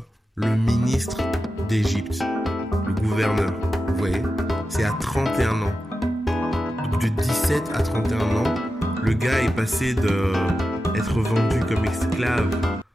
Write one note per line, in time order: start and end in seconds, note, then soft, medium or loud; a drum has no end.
0.42 0.56 A3 medium
0.42 0.53 C4 medium
0.42 0.53 E4 medium
0.42 0.53 G4 medium
0.42 0.53 A4 medium
0.42 0.53 E5 medium
0.42 kick loud
0.68 0.76 G3 medium
0.68 djembe tone medium
0.83 0.92 A3 medium
0.93 kick loud
0.93 djembe tone medium
1.08 1.18 G4 medium
1.19 1.34 C4 medium
1.19 1.32 D4 medium
1.19 1.35 E4 medium
1.19 1.35 G4 medium
1.19 1.35 A4 medium
1.19 1.35 E5 medium
1.19 djembe tone medium
1.34 djembe slap loud
1.44 1.57 A3 medium
1.44 kick loud
1.58 1.69 G4 medium
1.58 djembe tone medium
1.84 1.94 C4 medium
1.84 djembe tone medium
1.95 2.03 E4 medium
1.95 kick loud
2.10 djembe tone medium
2.20 2.34 A3 medium
2.20 2.44 C4 medium
2.20 2.44 E4 medium
2.20 2.44 G4 medium
2.20 2.43 A4 medium
2.20 2.43 G5 medium
2.35 2.45 A3 medium
2.46 2.59 A3 medium
2.46 2.62 C4 medium
2.46 2.62 E4 medium
2.46 2.62 G4 medium
2.46 2.62 A4 medium
2.46 2.62 E5 medium
2.46 kick loud
2.46 djembe tone medium
2.72 2.80 G3 medium
2.72 djembe tone medium
2.86 2.96 A3 medium
2.97 kick loud
2.97 djembe tone medium
3.12 3.21 G4 medium
3.22 4.47 C4 medium
3.22 3.36 D4 medium
3.22 4.47 E4 medium
3.22 4.47 G4 medium
3.22 4.47 A4 medium
3.22 4.47 E5 medium
3.38 djembe slap medium
3.38 djembe tone medium
3.48 3.61 A3 medium
3.48 kick loud
3.63 3.72 G4 medium
3.63 djembe tone medium
3.73 djembe slap loud
3.88 3.98 C4 medium
3.88 djembe tone medium
3.99 4.07 E4 medium
3.99 kick loud
4.14 djembe slap medium
4.24 4.37 A3 medium
4.24 djembe tone medium
4.38 4.48 A3 medium
4.38 djembe slap medium
4.50 4.63 E3 medium
4.50 4.59 D4 medium
4.50 4.59 E4 medium
4.50 4.60 G#4 medium
4.50 4.60 B4 medium
4.50 4.60 E5 medium
4.50 kick loud
4.50 djembe tone medium
4.74 4.83 D3 medium
4.74 djembe tone medium
4.90 4.99 E3 medium
5.00 kick loud
5.15 5.25 D4 medium
5.15 djembe tone medium
5.26 5.39 G#3 medium
5.26 5.41 D4 medium
5.26 5.41 E4 medium
5.26 5.41 G#4 medium
5.26 5.41 B4 medium
5.26 5.41 E5 medium
5.40 djembe slap medium
5.40 djembe tone medium
5.51 5.65 E3 medium
5.51 kick loud
5.65 5.76 D4 medium
5.65 djembe tone medium
5.92 6.01 G#3 medium
6.02 6.10 B3 medium
6.02 kick loud
6.02 djembe tone medium
6.27 6.41 E3 medium
6.27 6.50 D4 medium
6.27 6.50 E4 medium
6.27 6.50 G#4 medium
6.27 6.50 B4 medium
6.27 6.50 G#5 medium
6.27 djembe tone medium
6.42 6.52 E3 medium
6.53 6.66 E3 medium
6.53 6.68 D4 medium
6.53 6.68 E4 medium
6.53 6.68 G#4 medium
6.53 6.68 B4 medium
6.53 6.68 E5 medium
6.53 kick loud
6.53 djembe tone medium
6.78 6.86 D3 medium
6.92 7.03 E3 medium
6.92 djembe tone medium
7.04 kick loud
7.18 7.28 D4 medium
7.18 djembe tone medium
7.29 7.43 G#3 medium
7.29 8.17 D4 medium
7.29 8.17 E4 medium
7.29 8.17 G#4 medium
7.29 8.17 B4 medium
7.29 8.17 E5 medium
7.44 djembe slap medium
7.44 djembe tone medium
7.55 7.68 E3 medium
7.55 kick loud
7.70 7.79 D4 medium
7.79 djembe slap medium
7.79 djembe tone medium
7.95 8.05 G#3 medium
8.05 8.19 B3 medium
8.05 kick loud
8.05 djembe tone medium
8.20 8.42 D4 medium
8.20 8.42 E4 medium
8.20 8.42 G#4 medium
8.20 8.42 B4 medium
8.20 8.42 D5 medium
8.20 djembe slap medium
8.30 8.44 E4 medium
8.30 djembe tone medium
8.45 8.56 B3 medium
8.45 8.54 D4 medium
8.45 8.54 E4 medium
8.45 8.54 G#4 medium
8.45 8.54 B4 medium
8.45 8.54 E5 medium
8.45 djembe slap medium
8.56 8.70 A3 medium
8.56 8.66 C4 medium
8.56 8.66 E4 medium
8.56 8.66 G4 medium
8.56 8.66 A4 medium
8.56 8.66 E5 medium
8.56 kick loud
8.81 8.90 G3 medium
8.81 djembe tone medium
8.81 high conga medium
8.97 9.06 A3 medium
9.07 kick loud
9.07 djembe tone medium
9.07 low conga medium
9.22 9.31 G4 medium
9.32 9.48 C4 medium
9.32 9.46 D4 medium
9.32 9.48 E4 medium
9.32 9.48 G4 medium
9.32 9.48 A4 medium
9.32 9.48 E5 medium
9.32 djembe tone medium
9.48 djembe slap loud
9.48 high conga medium
9.58 9.71 A3 medium
9.58 kick loud
9.72 9.82 G4 medium
9.72 djembe tone medium
9.97 10.08 C4 medium
9.97 djembe tone medium
10.08 10.17 E4 medium
10.08 kick loud
10.08 high conga medium
10.23 djembe tone medium
10.34 10.47 A3 medium
10.34 10.57 C4 medium
10.34 10.57 E4 medium
10.34 10.57 G4 medium
10.34 10.57 A4 medium
10.34 10.57 G5 medium
10.49 10.58 A3 medium
10.49 high conga loud
10.59 10.73 A3 medium
10.59 10.75 C4 medium
10.59 10.75 E4 medium
10.59 10.75 G4 medium
10.59 10.75 A4 medium
10.59 10.75 E5 medium
10.59 kick loud
10.59 djembe tone medium
10.85 10.93 G3 medium
10.85 djembe tone medium
10.85 high conga medium
11.00 11.09 A3 medium
11.09 kick loud
11.09 djembe tone medium
11.09 low conga medium
11.25 11.35 G4 medium
11.36 12.61 C4 medium
11.36 11.49 D4 medium
11.36 12.61 E4 medium
11.36 12.61 G4 medium
11.36 12.61 A4 medium
11.36 12.61 E5 medium
11.51 djembe slap medium
11.51 high conga medium
11.51 djembe tone medium
11.61 11.75 A3 medium
11.61 kick loud
11.61 high conga medium
11.76 11.86 G4 medium
11.76 djembe tone medium
11.87 djembe slap loud
12.01 12.11 C4 medium
12.01 djembe tone medium
12.12 12.20 E4 medium
12.12 kick loud
12.12 high conga medium
12.27 djembe slap medium
12.38 12.51 A3 medium
12.38 cross-stick medium
12.38 djembe tone medium
12.38 high conga medium
12.52 12.62 A3 medium
12.52 djembe slap medium
12.63 12.76 G3 medium
12.63 12.73 D4 medium
12.63 12.73 F4 medium
12.63 12.73 G4 medium
12.63 12.73 B4 medium
12.63 12.73 F5 medium
12.63 kick loud
12.63 djembe tone medium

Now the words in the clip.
le ministre d'Égypte, le gouverneur. Vous voyez C'est à 31 ans. Donc de 17 à 31 ans, le gars est passé de être vendu comme esclave,